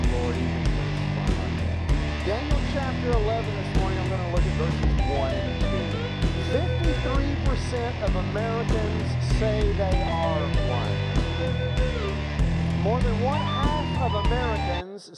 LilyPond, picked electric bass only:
\new Staff \with { instrumentName = "Picked electric bass" } { \clef bass \time 4/4 \key e \minor \tempo 4 = 97 e,,4 g,,4 e,,8 e,,8 d,4 | e,,4 g,,4 e,,8 e,,8 d,4 | e,,4 g,,4 e,,8 e,,8 b,,8 e,,8 | e,,4 g,,4 e,,8 e,,8 b,,8 e,,8 |
e,,4 g,,4 e,,8 e,,8 d,4 | e,,4 g,,4 e,,8 e,,8 d,4 | }